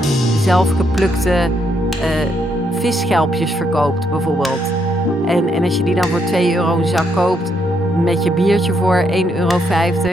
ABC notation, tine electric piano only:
X:1
M:4/4
L:1/8
Q:1/4=95
K:Gm
V:1 name="Tine electric piano"
[B,DFG]8- | [B,DFG]8 | [B,DFG]8- | [B,DFG]8 |]